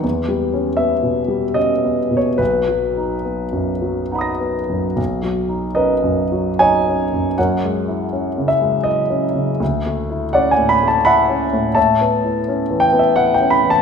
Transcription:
<<
  \new Staff \with { instrumentName = "Grand piano" } { \time 3/4 \key b \major \tempo 4 = 80 << { r2. | r2 <fis'' b'' dis''' ais'''>4 | r4 <ais' b'>4 <cis'' dis''>4 | <ais' cis''>4. r4. |
r4 <cis'' d''>16 r8. <e'' fis''>4 | <cis'' e''>4. r4. | } \\ { r4 e''4 dis''8. cis''16 | b'2~ b'8 r8 | r4 dis''4 gis''4 | fis''4. e''8 dis''4 |
r4 fis''16 gis''16 b''16 a''16 b''4 | a''4. g''16 e''16 fis''16 g''16 b''16 a''16 | } >> }
  \new Staff \with { instrumentName = "Grand piano" } { \time 3/4 \key b \major \tuplet 3/2 { e,8 g8 cis'8 b8 b,8 g8 cis'8 b8 b,8 } | \tuplet 3/2 { b,,8 fis8 dis'8 b8 fis,8 fis8 dis'8 b8 fis,8 } | \tuplet 3/2 { b,,8 fis8 dis'8 cis'8 fis,8 fis8 dis'8 cis'8 fis,8 } | \tuplet 3/2 { fis,8 gis8 e'8 cis'8 cis8 gis8 e'8 cis'8 cis8 } |
\tuplet 3/2 { d,8 a8 e'8 cis'8 a,8 a8 e'8 cis'8 a,8 } | \tuplet 3/2 { a,8 b8 e'8 cis'8 e8 b8 e'8 cis'8 e8 } | }
>>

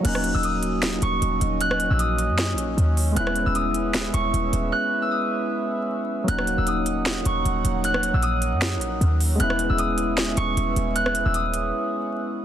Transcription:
<<
  \new Staff \with { instrumentName = "Harp" } { \time 4/4 \key ees \phrygian \tempo 4 = 154 ges'''8. fes'''16 ees'''4. des'''4. | ges'''8. fes'''16 ees'''2. | ges'''8. fes'''16 ees'''4. des'''4. | ges'''8. fes'''16 ees'''2. |
ges'''8. fes'''16 ees'''4. des'''4. | ges'''8. fes'''16 ees'''2. | ges'''8. fes'''16 ees'''4. des'''4. | ges'''8. fes'''16 ees'''2. | }
  \new Staff \with { instrumentName = "Brass ensemble" } { \time 4/4 \key ees \phrygian << { <ges' ees''>1~ | <ges' ees''>1 | <ces'' fes''>1~ | <ces'' fes''>1 |
<des'' ges''>1~ | <des'' ges''>1 | <ces'' fes''>1~ | <ces'' fes''>1 | } \\ { des'1~ | des'1~ | des'1~ | des'1 |
ees'1~ | ees'1 | des'1~ | des'1 | } >> }
  \new Staff \with { instrumentName = "Synth keys" } { \time 4/4 \key ees \phrygian <ges bes des' ees'>1~ | <ges bes des' ees'>1 | <aes ces' des' fes'>1~ | <aes ces' des' fes'>1 |
<ges bes des' ees'>1~ | <ges bes des' ees'>1 | <aes ces' des' fes'>1~ | <aes ces' des' fes'>1 | }
  \new Staff \with { instrumentName = "808-style bass" } { \clef bass \time 4/4 \key ees \phrygian ees,,8. ees,,4.~ ees,,16 ees,,8 ees,,8 ees,,8~ | ees,,8. bes,,4 ges,8~ ges,32 bes,,8~ bes,,32 ees,4 | ees,,8. ees,,4.~ ees,,16 ees,,8 ees,,8 ees,,8 | r1 |
ees,,8. ees,,4.~ ees,,16 ees,,8 ees,,8 ees,,8~ | ees,,8. bes,,4 ges,8~ ges,32 bes,,8~ bes,,32 ees,4 | ees,,8. ees,,4.~ ees,,16 ees,,8 ees,,8 ees,,8~ | ees,,8. ees,,4~ ees,,16 r2 | }
  \new DrumStaff \with { instrumentName = "Drums" } \drummode { \time 4/4 <cymc hh>16 ss16 hh8 hh8 hh8 <hh sn>8 hh8 hh8 hh8 | hh16 ss16 hh8 hh8 hh8 <hh sn>8 hh8 hh8 hho8 | hh16 ss16 hh8 hh8 hh8 <hh sn>8 hh8 hh8 hh8 | r4 r4 r4 r4 |
hh16 ss16 hh8 hh8 hh8 <hh sn>8 hh8 hh8 hh8 | hh16 ss16 hh8 hh8 hh8 <hh sn>8 hh8 hh8 hho8 | hh16 ss16 hh8 hh8 hh8 <hh sn>8 hh8 hh8 hh8 | hh16 ss16 hh8 hh8 hh8 r4 r4 | }
>>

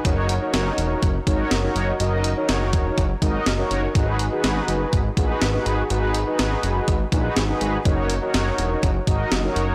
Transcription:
<<
  \new Staff \with { instrumentName = "Analog polysynth" } { \time 4/4 \key fis \mixolydian \tempo 4 = 123 <dis' fis' ais' cis''>8 r16 <dis' fis' ais' cis''>4. r16 <dis' fis' ais' cis''>8 r16 <dis' fis' ais' cis''>8 r16 | <dis' fis' ais' dis''>8 r16 <dis' fis' ais' cis''>4. r16 <dis' fis' ais' dis''>8 r16 <dis' fis' ais' cis''>8 r16 | <dis' fis' gis' b'>8 r16 <dis' fis' gis' b'>4. r16 <dis' fis' gis' b'>8 r16 <dis' fis' gis' b'>8 r16 | <dis' fis' gis' b'>8 r16 <dis' fis' gis' b'>4. r16 <dis' fis' gis' b'>8 r16 <dis' fis' gis' b'>8 r16 |
<dis' fis' ais' cis''>8 r16 <dis' fis' ais' cis''>4. r16 <dis' fis' ais' dis''>8 r16 <dis' fis' ais' cis''>8 r16 | }
  \new Staff \with { instrumentName = "Analog synth bass" } { \clef bass \time 4/4 \key fis \mixolydian fis,,4 fis,,8 e,,8 fis,,8 gis,,8 fis,,8 fis,,8 | fis,,4 fis,,8 e,,8 fis,,8 gis,,8 fis,,8 fis,,8 | gis,,4 gis,,8 fis,,8 gis,,8 ais,,8 gis,,8 gis,,8 | gis,,4 gis,,8 fis,,8 gis,,8 ais,,8 gis,,8 gis,,8 |
fis,,4 fis,,8 e,,8 fis,,8 gis,,8 fis,,8 fis,,8 | }
  \new DrumStaff \with { instrumentName = "Drums" } \drummode { \time 4/4 <hh bd>8 hh8 <hh sn>8 hh8 <hh bd>8 <hh bd>8 <hh sn>8 hh8 | hh8 hh8 <hh sn>8 <hh bd>8 <hh bd>8 <hh bd>8 <hh sn>8 hh8 | <hh bd>8 hh8 <hh sn>8 hh8 <hh bd>8 <hh bd>8 <hh sn>8 hh8 | hh8 hh8 <hh sn>8 hh8 <hh bd>8 <hh bd>8 <hh sn>8 hh8 |
<hh bd>8 hh8 <hh sn>8 hh8 <hh bd>8 <hh bd>8 <hh sn>8 hh8 | }
>>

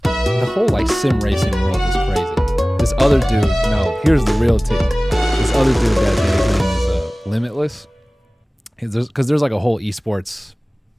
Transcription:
<<
  \new Staff \with { instrumentName = "Violin section" } { \time 4/4 \key b \minor \tempo 4 = 142 e''4 r2 d''8 b'8 | fis''4 r2 e''8 fis''8 | e''4 r2 d''8 b'8 | fis''4 r4. e''8 r8 d''8 |
r1 | }
  \new Staff \with { instrumentName = "Nylon-string guitar" } { \time 4/4 \key b \minor b'8 g'8 fis'8. e'16 fis'4 g'4 | fis'8 g'8 a'8 b'8 cis''8 d''8 cis''8 d''8 | e''8 b'8 a'8. g'16 a'4 b'4 | a'8 g'8 a'8 b'8 cis''8 d''8 cis''8 b'8 |
r1 | }
  \new Staff \with { instrumentName = "808-style bass" } { \clef bass \time 4/4 \key b \minor b,,8 b,8 r8 b,,8 r8 b,,8 fis,16 b,,8 fis,16 | fis,,4 r8 fis,,8 fis,8 fis,,8 fis,,16 fis,,8 a,16 | e,,8. e,16 r8 e,,8. e,16 e,,8. e,,8 g,,16 | a,,4. a,,4 e,8 a,,8 b,,8~ |
b,,8 r2. r8 | }
  \new DrumStaff \with { instrumentName = "Drums" } \drummode { \time 4/4 <hh bd>8 hh8 r8 <hh bd>8 <hh sn>8 bd16 hh16 r16 bd16 <hh ss>8 | hh4 hh8 bd16 hh16 hh8 <hh bd>8 sn16 bd16 <hh ss>8 | <hh bd>8 hh8 r8 <hh bd>8 <hh sn>8 bd16 hh16 r16 bd16 <hh ss>8 | <hh sn>32 sn32 sn32 sn32 sn32 sn32 sn32 sn32 <hh sn>32 sn32 sn32 sn32 sn32 sn32 <hh sn>32 sn32 <hh sn>32 sn32 sn32 sn32 <hh sn>32 sn32 sn32 sn32 sn32 sn32 sn32 sn32 <cymc bd>8 |
r4 r4 r4 r4 | }
>>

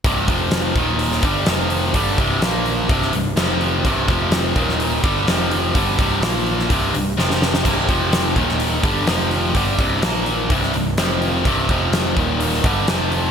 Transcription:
<<
  \new Staff \with { instrumentName = "Distorted electric guitar" } { \clef bass \time 4/4 \key c \minor \tempo 4 = 126 <c, g, c>8 <f, c f>4 <ees, bes, ees>4 <g, d g>8 <f, c f>4 | <g, d g>8 <c, g, c>8 <bes, f bes>4 <c, g, c>8 <c, g,>8 <f, c f>4 | <c, g, c>8 <f, c f>4 <ees, bes, ees>4 <g, d g>8 <f, c f>4 | <g, d g>8 <c, g, c>8 <bes, f bes>4 <c, g, c>8 <c, g,>8 <f, c f>4 |
<c, g, c>8 <f, c f>4 <ees, bes, ees>4 <g, d g>8 <f, c f>4 | <g, d g>8 <c, g, c>8 <bes, f bes>4 <c, g, c>8 <c, g,>8 <f, c f>4 | <c, g, c>8 <f, c f>4 <ees, bes, ees>4 <g, d g>8 <f, c f>4 | }
  \new Staff \with { instrumentName = "Picked electric bass" } { \clef bass \time 4/4 \key c \minor c,,8 f,,4 ees,,4 g,,8 f,,4 | g,,8 c,,8 bes,,4 c,,8 c,,8 f,,4 | c,,8 f,,4 ees,,4 g,,8 f,,4 | g,,8 c,,8 bes,,4 c,,8 c,,8 f,,4 |
c,,8 f,,4 ees,,4 g,,8 f,,4 | g,,8 c,,8 bes,,4 c,,8 c,,8 f,,4 | c,,8 f,,4 ees,,4 g,,8 f,,4 | }
  \new DrumStaff \with { instrumentName = "Drums" } \drummode { \time 4/4 <hho bd>8 <hho bd>8 <hho sn>8 <hho bd>8 hho16 sn16 <hho bd>8 <hho sn>8 hho8 | <hho bd>8 <hho bd>8 <hho sn>8 hho8 <hho bd>16 sn16 hho8 <hho sn>8 hho8 | <hho bd>8 <hho bd>8 <hho sn>8 <hho bd>16 sn16 hho8 <hho bd>8 <hho sn>8 hho8 | <hho bd>8 <hho bd>8 <hho sn>8 hho16 sn16 <hho bd>8 hho8 sn16 sn16 sn16 sn16 |
<cymc hho bd>8 <hho bd>8 <hho sn>8 <hho bd>16 sn16 hho8 <hho bd>8 <hho sn>8 hho8 | <hho bd>8 <hho bd>8 <hho sn>8 hho8 <hho bd>16 sn16 hho8 <hho sn>8 hho8 | <hho bd>8 <hho bd>8 <hho sn>8 <hho bd>8 hho16 sn16 <hho bd>8 <hho sn>8 hho8 | }
>>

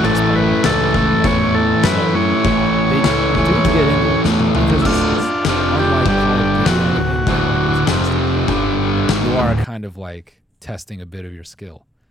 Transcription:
<<
  \new Staff \with { instrumentName = "Transistor combo organ" } { \time 4/4 \key a \mixolydian \tempo 4 = 99 a'8 b'8 a'4 cis''8 a'8 b'8 cis''8~ | cis''2. r4 | <d' e' f'>8 <d' f'>8 <d' f'>8 <d' g'>8 <d' g'>8 <d' g'>8 fis'4~ | fis'4 r2. | }
  \new Staff \with { instrumentName = "Distorted electric guitar" } { \clef bass \time 4/4 \key a \mixolydian <a, e a>4 <a, e a>8 <a, e a>8 <a, e a>4 <a, e a>8 <a, e a>8 | <a, e a>4 <a, e a>8 <a, e a>8 <a, e a>4 <a, e a>8 <a, e a>8 | <d, a, d>8 r8 <f, c f>4 <g, d g>4 <f, c f>8 <d, a,>8 | <d, a, d>4 <f, c f>4 <g, d g>4 <gis, ees gis>8 <d, a,>8 | }
  \new Staff \with { instrumentName = "Fingered electric bass" } { \clef bass \time 4/4 \key a \mixolydian a,,4 cis,4 e,4 fis,4 | a,,4 cis,4 d,4 e,8 cis,8 | d,,8 r8 f,,4 g,,4 f,,8 d,,8 | d,,4 f,,4 g,,4 gis,,8 d,,8 | }
  \new DrumStaff \with { instrumentName = "Drums" } \drummode { \time 4/4 cymc4 <cymc sn>8 bd8 <cymc bd>4 <cymc sn>4 | <cymc bd>4 <cymc sn>8 bd8 <cymc bd>4 sn16 tommh16 toml16 tomfh16 | <cymc bd>4 <cymc sn>4 <cymc bd>4 <cymc sn>4 | <cymc bd>4 <cymc sn>4 <cymc bd>4 <cymc sn>4 | }
>>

